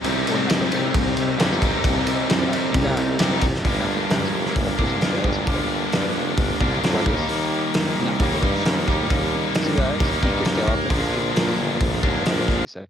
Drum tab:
RD |x-x-x-x-x-x-x-x-|x-x-x-x-x-x-x-x-|----------------|----------------|
HH |----------------|----------------|o---o---o---o---|o---o---o---o---|
SD |----o-------o---|----o-------o--o|----o--o----o---|----o-------o---|
BD |--------o-----o-|o-------o-----o-|o-------o-o---o-|o-------o-o---o-|

RD |----------------|----------------|----------------|
HH |o---o---o---o---|o---o---o---o---|o---o---o---o---|
SD |----o-------o---|----o-------o---|----o-------o-o-|
BD |--------o-o---o-|o-----o-o-o---o-|o-------o-o---o-|